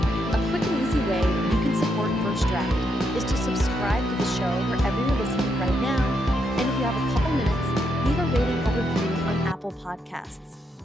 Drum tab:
CC |x-x-x-x-|x-x-x-x-|x-x-x-x-|x-x-x-x-|
SD |--o---o-|--o---o-|--o---o-|--o---o-|
BD |oo-ooo--|oo-ooo--|oo-ooo--|oo-ooo--|